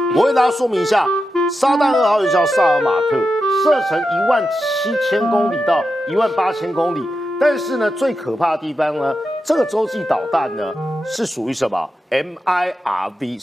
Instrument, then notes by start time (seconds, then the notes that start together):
clarinet
Already playing: F4
0.17 A#4
0.75 A4
1.05 G4
1.35 F4
1.65 D4
1.93 E5
2.23 D5
2.52 C5
2.81 A#4
3.11 A4
3.41 G4
3.72 G5
4.03 F5
4.33 E5
4.61 D5
4.92 C5
5.20 A#3
5.51 D5
5.81 C5
6.10 A#4
6.40 A4
6.73 G4
7.02 F4
8.92 A#4
9.24 D#5
9.54 D5
9.85 C5
10.15 A#4
10.32 G4
10.45 G#4
10.74 D#3
11.03 C5